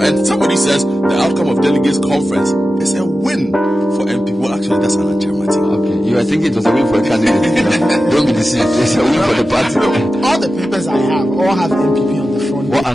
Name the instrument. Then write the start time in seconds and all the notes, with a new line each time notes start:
tine electric piano
Already playing: G3 D#4 F4 A#4 C5
0.02 G3 D#4 F4 C5
0.41 G3 C4 D4 F4 A#4
1.03 G3 C4 D4 F4 A#4
1.57 G3 C4 D4 F4 A4
2.36 G3 C4 D4 F4 A#4
3.54 G3 D4 D#4 F4 B4
4.70 G3 D4 D#4 F4 B4
5.48 G3 D4 D#4 F4 A4
6.65 A#3 D4 D#4 F4 C5
7.27 A#3 D4 D#4 F4 C5
7.81 A#3 D4 D#4 F4 B4
7.90 C5
8.59 A#3 D#4 F4 D5 D#5
9.75 G#3 C4 D4 F4 A#4
10.93 G#3 C4 D4 F4 G4
11.71 G#3 C4 C#4 F4 G#4
11.78 D4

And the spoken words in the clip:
And somebody says the outcome of delegates conference is a win for MP. Well, actually, that's Alan Kyerematen. Okay. You are thinking it was a win for a candidate. you know. Don't be deceived. It's a win for the party. Look, all the papers I have all have NPP on the front. What page.